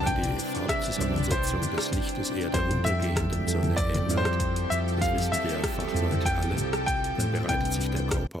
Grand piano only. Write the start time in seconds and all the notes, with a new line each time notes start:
0.06 G5
0.69 E5
1.32 C5
2.54 C5
2.85 E5
3.77 D5
4.17 C5
4.70 E5
5.01 F5
5.32 E5
6.26 G5
6.86 G5
7.49 G5